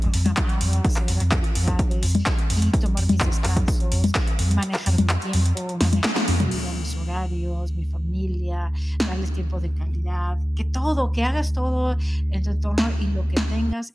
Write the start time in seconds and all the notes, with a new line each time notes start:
0.02 closed hi-hat
0.14 F2, open hi-hat
0.26 closed hi-hat, low conga
0.37 kick, clap, closed hi-hat
0.49 closed hi-hat
0.61 F2, open hi-hat
0.73 closed hi-hat
0.85 kick, closed hi-hat
0.96 clap, closed hi-hat
1.08 F2, open hi-hat
1.20 F2, closed hi-hat
1.31 kick, clap, closed hi-hat
1.44 closed hi-hat
1.55 F2, open hi-hat
1.68 kick, closed hi-hat
1.79 kick, closed hi-hat
1.91 closed hi-hat
2.03 F2, open hi-hat
2.15 closed hi-hat, low conga
2.26 kick, clap, closed hi-hat
2.39 closed hi-hat
2.50 F2, open hi-hat
2.62 closed hi-hat
2.73 kick, closed hi-hat
2.86 closed hi-hat
2.97 F2, open hi-hat
3.09 F2, closed hi-hat, low conga
3.20 kick, clap, closed hi-hat
3.33 closed hi-hat
3.44 F2, clap, open hi-hat
3.56 kick, closed hi-hat
3.68 kick, closed hi-hat
3.80 closed hi-hat
3.92 F2, open hi-hat
4.04 closed hi-hat, low conga
4.15 kick, clap, closed hi-hat
4.27 closed hi-hat
4.39 F2, open hi-hat
4.51 closed hi-hat
4.63 closed hi-hat
4.74 clap, closed hi-hat
4.86 F2, open hi-hat
4.98 F2, closed hi-hat, low conga
5.09 clap, closed hi-hat
5.22 closed hi-hat
5.33 F2, open hi-hat
5.46 closed hi-hat
5.57 closed hi-hat
5.69 closed hi-hat
5.80 F2, snare, open hi-hat
5.93 closed hi-hat, low conga
6.04 snare, clap, closed hi-hat
6.16 snare, closed hi-hat
6.28 F2, open hi-hat
6.40 closed hi-hat, mid tom, low conga
6.51 D2, crash
9.00 snare
12.78 snare
13.37 snare